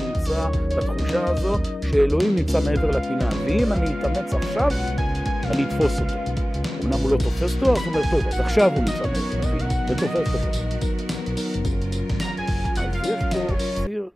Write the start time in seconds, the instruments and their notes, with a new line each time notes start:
Already playing: tine electric piano F#3 C#4 D#4 F4 F#4 A#4, analog synth lead D#5
0.15 analog synth bass D#2, kick, closed hi-hat
0.25 analog synth bass C#2, tine electric piano F#3 C#4 D#4 A#4, analog synth lead C#5, open hi-hat
0.43 analog synth bass D2, closed hi-hat
0.53 analog synth bass D#2, tine electric piano F#3 C#4 D#4 G#4, kick, closed hi-hat
0.61 tine electric piano A#4
0.71 analog synth lead C#5, closed hi-hat
0.81 analog synth lead D#5, kick, closed hi-hat
0.98 analog synth bass C#2, snare, closed hi-hat
1.09 analog synth bass D#2, tine electric piano F#3 C#4 D#4 A#4, snare, closed hi-hat
1.27 analog synth bass D#2, closed hi-hat
1.37 kick, open hi-hat
1.54 analog synth bass D#2, kick, closed hi-hat
1.64 closed hi-hat
1.82 analog synth bass C#2, closed hi-hat
1.89 analog synth lead C#5, kick, closed hi-hat
2.10 analog synth bass D#2, closed hi-hat
2.20 snare, closed hi-hat
2.37 analog synth bass D#2, closed hi-hat
2.48 analog synth bass C#2, tine electric piano G#3 C#4 F4 A#4, open hi-hat
2.56 tine electric piano B4
2.65 analog synth bass C2, closed hi-hat
2.75 analog synth bass C#2, string section C#3 G#3 B3 F4, analog synth lead F5, kick, closed hi-hat
2.93 closed hi-hat
3.03 closed hi-hat
3.20 analog synth bass B1, analog synth lead C#5, kick, snare, closed hi-hat
3.31 analog synth bass C#2, tine electric piano G#3 C#4 F4 B4, snare, closed hi-hat
3.48 analog synth bass C#2, closed hi-hat
3.59 analog synth lead F5, kick, open hi-hat
3.76 analog synth bass C#2, kick, closed hi-hat
3.86 closed hi-hat
4.04 analog synth bass B1, closed hi-hat
4.15 closed hi-hat
4.32 analog synth bass C#2, analog synth lead C#5, kick, closed hi-hat
4.42 snare, closed hi-hat
4.59 analog synth bass C#2, kick, closed hi-hat
4.70 analog synth bass B1, tine electric piano G#3 C#4 F4 B4, analog synth lead F#5, open hi-hat
4.87 analog synth bass C2, closed hi-hat
4.98 analog synth bass C#2, tine electric piano G#3 C#4 F4 A#4, analog synth lead G#5, kick, closed hi-hat
5.15 closed hi-hat
5.26 analog synth lead G#5, kick, closed hi-hat
5.43 analog synth bass B1, analog synth lead F5, snare, closed hi-hat
5.53 analog synth bass C#2, tine electric piano G#3 C#4 F4 B4, snare, closed hi-hat
5.71 analog synth bass C#2, closed hi-hat
5.81 kick, open hi-hat
5.98 analog synth bass C#2, kick, closed hi-hat
6.09 closed hi-hat
6.26 analog synth bass B1, closed hi-hat
6.37 kick, closed hi-hat
6.54 analog synth bass C#2, closed hi-hat
6.64 snare, closed hi-hat
6.82 analog synth bass C#2, closed hi-hat
6.92 analog synth bass A1, tine electric piano G#3 C#4 F4 B4, open hi-hat
7.09 analog synth bass A#1, closed hi-hat
7.20 analog synth bass B1, string section D#3 B3 F#4 A#4, tine electric piano F#3 B3 D#4 A#4, kick, closed hi-hat, crash, tambourine
7.37 closed hi-hat
7.48 closed hi-hat, tambourine
7.65 analog synth bass C#2, kick, snare, closed hi-hat
7.75 analog synth lead B5, snare, closed hi-hat, tambourine
7.93 analog synth bass B1, analog synth lead G#5, closed hi-hat
8.03 analog synth bass B1, kick, open hi-hat
8.20 kick, closed hi-hat
8.31 analog synth bass A#1, analog synth lead F#5, closed hi-hat, tambourine
8.49 analog synth lead F5, closed hi-hat
8.59 tine electric piano F#3 B3 D#4 F#4, closed hi-hat, tambourine
8.76 kick, closed hi-hat
8.87 analog synth bass B1, analog synth lead D#5, snare, closed hi-hat, tambourine
9.04 analog synth bass B1, analog synth lead C#5, kick, closed hi-hat
9.15 tine electric piano F#3 B3 D#4 A#4, open hi-hat, tambourine
9.32 analog synth bass A#1, closed hi-hat
9.42 analog synth bass B1, tine electric piano F#3 B3 D#4 A#4, analog synth lead D#5, kick, closed hi-hat, tambourine
9.59 analog synth lead F#5, closed hi-hat
9.70 kick, closed hi-hat, tambourine
9.87 analog synth bass C#2, snare, closed hi-hat
9.98 analog synth lead D#5, snare, closed hi-hat, tambourine
10.16 analog synth bass B1, closed hi-hat
10.26 analog synth bass B1, kick, open hi-hat
10.43 kick, closed hi-hat
10.53 analog synth bass A#1, closed hi-hat, tambourine
10.71 closed hi-hat
10.81 tine electric piano F#3 B3 D#4 A#4, kick, closed hi-hat, tambourine
10.99 closed hi-hat
11.09 analog synth bass B1, snare, closed hi-hat, tambourine
11.26 analog synth bass B1, closed hi-hat
11.37 tine electric piano F#3 B3 D#4 A#4, open hi-hat, tambourine
11.54 analog synth bass F1, closed hi-hat
11.64 analog synth bass F#1, string section C#3 F#3 F4, tine electric piano F#3 C#4 F4 G#4, kick, closed hi-hat, tambourine
11.72 tine electric piano A#4
11.82 closed hi-hat
11.92 closed hi-hat, tambourine
12.09 analog synth bass G#1, kick, snare, closed hi-hat
12.20 analog synth lead A#5, snare, closed hi-hat, tambourine
12.37 analog synth bass F#1, analog synth lead G#5, closed hi-hat
12.48 analog synth bass F#1, kick, open hi-hat
12.65 kick, closed hi-hat
12.76 analog synth bass F1, analog synth lead F#5, closed hi-hat, tambourine
12.93 analog synth lead F5, closed hi-hat
13.04 tine electric piano F#3 C#4 F4 C#5, closed hi-hat, tambourine
13.21 kick, closed hi-hat
13.31 analog synth bass F#1, analog synth lead D#5, snare, closed hi-hat, tambourine
13.49 analog synth bass F#1, analog synth lead C#5, kick, closed hi-hat
13.59 tine electric piano F#3 C#4 F4 A#4, open hi-hat, tambourine
13.76 analog synth bass F1, closed hi-hat